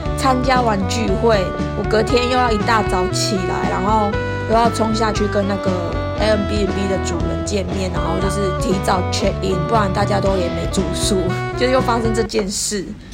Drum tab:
CC |----------------|----------------|----------------|----------------|
HH |o---o---o---o---|o---o---o---o---|o---o---o---o---|o---o---o---o---|
SD |----o-------o---|----o-------o---|----o-------o---|----o-------o---|
T1 |----------------|----------------|----------------|----------------|
T2 |----------------|----------------|----------------|----------------|
FT |----------------|----------------|----------------|----------------|
BD |o--o----o-o---o-|o--o--o-------o-|o--o----o-----o-|o--o----o-----o-|

CC |----------------|x---------------|
HH |o---o-----------|----o---o---o---|
SD |----o---o-------|----o-------o---|
T1 |----------oo----|----------------|
T2 |------------o---|----------------|
FT |--------------oo|----------------|
BD |o--o----o-------|o--o--o-------o-|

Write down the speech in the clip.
参加完聚会，我隔天又要一大早起来，然后 又要冲下去跟那个 Airbnb 的主人见面，然后就是提早 check in，不然大家都也没住宿， 就是又发生这件事，